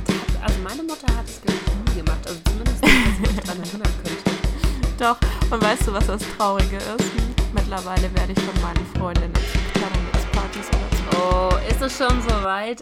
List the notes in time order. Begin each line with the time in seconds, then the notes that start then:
0.08 snare, closed hi-hat
0.28 kick, closed hi-hat
0.48 kick, snare, closed hi-hat
0.69 closed hi-hat
0.89 closed hi-hat
1.08 kick, closed hi-hat
1.27 closed hi-hat
1.47 snare, closed hi-hat
1.67 kick, closed hi-hat
1.87 kick, closed hi-hat
2.07 kick, closed hi-hat
2.27 closed hi-hat
2.46 kick, closed hi-hat
2.66 kick, closed hi-hat
2.86 snare, closed hi-hat
3.06 kick, closed hi-hat
3.25 kick, closed hi-hat
3.45 closed hi-hat
3.65 closed hi-hat
3.85 kick, closed hi-hat
4.05 snare, closed hi-hat
4.26 snare, closed hi-hat
4.44 kick, closed hi-hat
4.64 kick, closed hi-hat
4.83 kick, closed hi-hat
5.03 closed hi-hat
5.22 kick, closed hi-hat
5.41 kick, closed hi-hat
5.61 snare, closed hi-hat
5.81 kick, closed hi-hat
6.01 kick, closed hi-hat
6.20 snare, closed hi-hat
6.40 closed hi-hat
6.60 kick, closed hi-hat
6.80 closed hi-hat
6.99 snare, closed hi-hat
7.18 kick, closed hi-hat
7.38 kick, closed hi-hat
7.57 kick, closed hi-hat
7.77 closed hi-hat
7.96 kick, closed hi-hat
8.17 kick, closed hi-hat
8.36 snare, closed hi-hat
8.56 kick, snare, closed hi-hat
8.76 kick
8.95 mid tom
9.16 kick
9.35 kick, crash
9.55 kick, snare, ride
9.75 snare, ride
9.94 kick, ride
10.14 kick, snare, ride
10.33 kick, snare, ride
10.53 ride
10.73 kick, ride
10.92 kick, snare, ride
11.11 snare, ride
11.31 kick, ride
11.51 kick, ride
11.70 kick, ride
11.90 ride
12.09 kick, ride
12.29 kick, ride